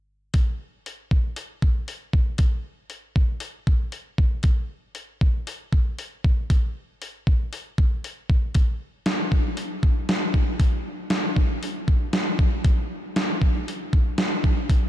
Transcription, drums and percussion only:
0.34 kick loud
0.34 open hi-hat soft
0.86 open hi-hat soft
1.11 kick medium
1.36 open hi-hat soft
1.62 kick medium
1.88 open hi-hat soft
2.13 kick medium
2.38 kick medium
2.38 open hi-hat soft
2.90 open hi-hat soft
3.16 kick medium
3.40 open hi-hat soft
3.67 kick medium
3.92 open hi-hat soft
4.18 kick medium
4.43 kick loud
4.43 open hi-hat soft
4.95 open hi-hat soft
5.21 kick medium
5.47 open hi-hat soft
5.73 kick medium
5.99 open hi-hat soft
6.24 kick medium
6.50 kick loud
6.50 open hi-hat soft
7.02 open hi-hat soft
7.27 kick medium
7.53 open hi-hat soft
7.78 kick medium
8.04 open hi-hat soft
8.30 kick medium
8.55 kick loud
8.55 open hi-hat soft
9.06 snare medium
9.06 open hi-hat soft
9.32 kick medium
9.57 open hi-hat soft
9.83 kick medium
10.09 snare loud
10.09 open hi-hat soft
10.34 kick medium
10.60 kick loud
10.60 open hi-hat medium
11.10 snare loud
11.10 open hi-hat soft
11.36 kick medium
11.63 open hi-hat soft
11.88 kick medium
12.13 snare loud
12.13 open hi-hat soft
12.39 kick medium
12.64 kick loud
12.64 open hi-hat soft
13.16 snare medium
13.16 open hi-hat soft
13.42 kick medium
13.68 open hi-hat soft
13.93 kick medium
14.18 snare loud
14.18 open hi-hat soft
14.44 kick medium
14.70 kick loud
14.70 open hi-hat soft

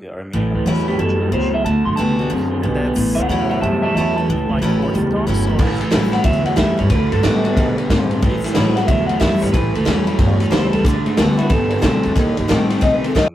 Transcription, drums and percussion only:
5.59 kick loud
5.59 crash loud
5.81 ride medium
5.91 snare loud
5.91 ride medium
6.13 snare soft
6.13 ride medium
6.24 kick loud
6.24 ride loud
6.46 ride medium
6.57 kick medium
6.57 snare loud
6.57 ride medium
6.79 ride medium
6.90 kick loud
6.90 ride medium
7.12 ride medium
7.23 snare loud
7.23 ride medium
7.45 ride medium
7.57 kick loud
7.57 snare soft
7.57 ride medium
7.78 ride medium
7.90 kick medium
7.90 snare loud
7.90 ride medium
8.11 ride medium
8.22 kick loud
8.22 ride medium
8.44 snare soft
8.44 ride medium
8.55 snare loud
8.55 ride medium
8.77 snare soft
8.77 ride medium
8.88 kick loud
8.88 ride medium
9.09 ride medium
9.21 kick medium
9.21 snare loud
9.21 ride medium
9.42 ride medium
9.53 kick loud
9.53 snare soft
9.53 ride medium
9.75 ride medium
9.86 snare loud
9.86 ride medium
10.07 ride medium
10.19 kick loud
10.19 snare soft
10.19 ride medium
10.40 ride medium
10.52 snare loud
10.52 ride medium
10.73 ride medium
10.84 kick loud
10.84 snare soft
10.84 ride medium
11.06 ride medium
11.17 snare loud
11.17 ride medium
11.39 ride medium
11.50 kick loud
11.50 ride medium
11.70 ride medium
11.82 kick medium
11.82 snare loud
11.82 ride medium
12.03 ride medium
12.15 kick loud
12.15 snare soft
12.15 ride medium
12.37 ride medium
12.49 snare loud
12.49 ride medium
12.70 snare soft
12.70 ride medium
12.82 kick loud
12.82 snare soft
12.82 ride medium
13.04 ride medium
13.15 kick medium
13.15 snare loud
13.15 ride medium

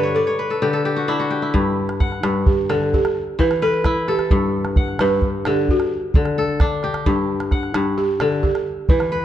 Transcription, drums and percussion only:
1.54 calabash thump medium
1.89 calabash click soft
2.00 calabash thump medium
2.00 calabash click soft
2.12 calabash click soft
2.23 calabash click medium
2.46 calabash thump medium
2.70 calabash click medium
2.82 calabash click soft
2.94 calabash thump medium
3.05 calabash click soft
3.39 calabash thump medium
3.51 calabash click soft
3.84 calabash thump medium
3.84 calabash click medium
4.08 calabash click soft
4.19 calabash click soft
4.31 calabash thump medium
4.65 calabash click soft
4.76 calabash thump medium
4.76 calabash click soft
4.88 calabash click soft
4.99 calabash click medium
5.22 calabash thump medium
5.45 calabash click medium
5.57 calabash click soft
5.69 calabash thump medium
5.80 calabash click soft
6.14 calabash thump medium
6.25 calabash click medium
6.60 calabash thump medium
6.60 calabash click medium
6.83 calabash click soft
6.94 calabash click medium
7.06 calabash thump medium
7.40 calabash click soft
7.51 calabash thump medium
7.51 calabash click soft
7.63 calabash click soft
7.74 calabash click medium
8.20 calabash click medium
8.32 calabash click soft
8.43 calabash thump medium
8.55 calabash click soft
8.89 calabash thump medium
9.00 calabash click soft

